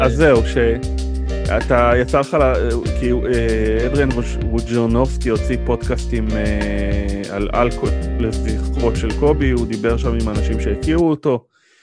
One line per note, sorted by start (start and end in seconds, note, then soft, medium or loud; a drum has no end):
0.00 0.27 C2 medium
0.00 0.30 C4 medium
0.00 0.31 G4 medium
0.00 0.32 A#4 medium
0.00 0.33 D5 medium
0.00 0.34 D#5 medium
0.04 open hi-hat soft
0.20 open hi-hat soft
0.20 shaker medium
0.33 0.74 C2 medium
0.33 1.24 C4 medium
0.33 1.25 G4 medium
0.33 1.26 A#4 medium
0.33 1.26 D5 medium
0.33 kick loud
0.33 open hi-hat medium
0.33 shaker medium
0.38 1.27 D#5 loud
0.52 shaker soft
0.83 1.30 C2 medium
0.83 kick medium
0.83 open hi-hat soft
0.83 shaker medium
0.98 open hi-hat medium
0.98 shaker medium
1.14 shaker soft
1.26 1.78 A#1 medium
1.26 2.80 C4 medium
1.26 2.81 G4 medium
1.26 2.82 A#4 medium
1.26 open hi-hat soft
1.31 2.83 D5 medium
1.31 2.83 D#5 medium
1.45 kick loud
1.45 open hi-hat soft
1.45 shaker medium
1.61 cross-stick medium
1.61 open hi-hat soft
1.61 shaker soft
1.76 2.14 C2 medium
1.76 shaker soft
1.92 kick loud
2.08 open hi-hat soft
2.08 shaker medium
2.23 open hi-hat medium
2.23 shaker medium
2.39 2.77 C2 medium
2.39 shaker soft
2.54 open hi-hat soft
2.70 open hi-hat soft
2.70 shaker medium
2.82 3.24 A#1 loud
2.82 3.74 A#3 medium
2.82 3.75 F4 medium
2.82 3.76 G#4 medium
2.82 kick loud
2.82 open hi-hat soft
2.87 3.76 C5 medium
2.87 3.77 D5 loud
2.87 shaker medium
3.03 shaker soft
3.33 3.81 A#1 medium
3.33 open hi-hat soft
3.33 shaker medium
3.49 open hi-hat soft
3.49 shaker medium
3.65 shaker soft
3.77 4.28 G#1 medium
3.77 5.31 A#3 medium
3.77 5.32 F4 medium
3.77 5.32 G#4 medium
3.77 open hi-hat soft
3.81 5.33 C5 medium
3.81 5.34 D5 medium
3.95 kick loud
3.95 open hi-hat soft
3.95 shaker medium
4.11 cross-stick medium
4.11 open hi-hat soft
4.11 shaker medium
4.26 4.64 A#1 medium
4.26 shaker soft
4.41 kick loud
4.58 open hi-hat soft
4.58 shaker medium
4.74 open hi-hat medium
4.74 shaker medium
4.89 5.27 A#1 medium
4.89 shaker soft
5.05 open hi-hat soft
5.21 open hi-hat soft
5.21 shaker medium
5.32 5.74 A#1 medium
5.32 6.24 A#3 medium
5.32 6.25 F4 medium
5.32 6.26 G#4 medium
5.32 kick loud
5.32 open hi-hat soft
5.32 shaker medium
5.37 6.26 C5 medium
5.37 6.27 D5 loud
5.52 shaker soft
5.82 6.30 A#1 medium
5.82 kick medium
5.82 open hi-hat soft
5.82 shaker medium
5.98 open hi-hat soft
5.98 shaker medium
6.15 shaker soft
6.26 6.77 G#1 medium
6.26 7.50 A#3 medium
6.26 7.51 F4 medium
6.26 7.51 G#4 medium
6.26 open hi-hat soft
6.31 7.52 C5 medium
6.31 7.53 D5 loud
6.45 kick loud
6.45 open hi-hat soft
6.45 shaker medium
6.61 cross-stick medium
6.61 open hi-hat soft
6.61 shaker medium
6.76 7.14 A#1 medium
6.76 shaker soft
6.91 kick loud
6.91 open hi-hat soft
7.08 open hi-hat soft
7.08 shaker medium
7.24 open hi-hat soft
7.24 shaker medium
7.38 7.77 F1 medium
7.38 shaker soft
7.53 7.81 A#3 medium
7.53 7.82 F4 medium
7.53 7.82 G#4 medium
7.53 7.82 C5 medium
7.53 7.83 F5 medium
7.53 open hi-hat soft
7.71 open hi-hat soft
7.71 shaker medium
7.83 8.23 C2 medium
7.83 8.74 C4 medium
7.83 8.75 G4 medium
7.83 8.76 A#4 medium
7.83 kick loud
7.83 open hi-hat soft
7.83 shaker medium
7.87 8.76 D5 medium
7.87 8.77 D#5 medium
8.01 high conga medium
8.01 shaker soft
8.32 8.80 C2 medium
8.32 open hi-hat soft
8.32 shaker medium
8.48 open hi-hat medium
8.48 high conga medium
8.48 shaker soft
8.65 shaker soft
8.76 9.27 A#1 loud
8.76 10.30 C4 medium
8.76 10.31 G4 medium
8.76 10.32 A#4 medium
8.76 open hi-hat soft
8.80 10.32 D5 medium
8.80 10.33 D#5 medium
8.95 kick loud
8.95 open hi-hat soft
8.95 high conga medium
8.95 shaker medium
9.10 cross-stick medium
9.10 open hi-hat soft
9.10 shaker soft
9.26 9.64 C2 medium
9.26 low conga medium
9.26 shaker soft
9.41 kick loud
9.57 open hi-hat soft
9.57 high conga medium
9.57 shaker medium
9.73 open hi-hat medium
9.73 shaker medium
9.89 10.27 C2 medium
9.89 shaker soft
10.04 open hi-hat soft
10.04 high conga medium
10.20 open hi-hat soft
10.20 shaker medium
10.33 10.74 C2 medium
10.33 11.02 C4 medium
10.33 11.02 G4 medium
10.33 11.02 A#4 medium
10.33 kick loud
10.33 open hi-hat soft
10.33 shaker medium
10.37 11.02 D5 medium
10.37 11.02 D#5 loud
10.52 high conga medium
10.52 shaker soft
10.82 11.02 C2 medium
10.82 kick medium
10.82 open hi-hat soft
10.82 shaker medium
10.98 open hi-hat medium
10.98 high conga medium
10.98 shaker soft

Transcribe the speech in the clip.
אז זהו, שאתה יצא לך, כי אה, אדריאן ווג'רנובסקי הוציא פודקאסטים אה, על אלכוהול לזכרו של קובי, הוא דיבר שם עם אנשים שהכירו אותו.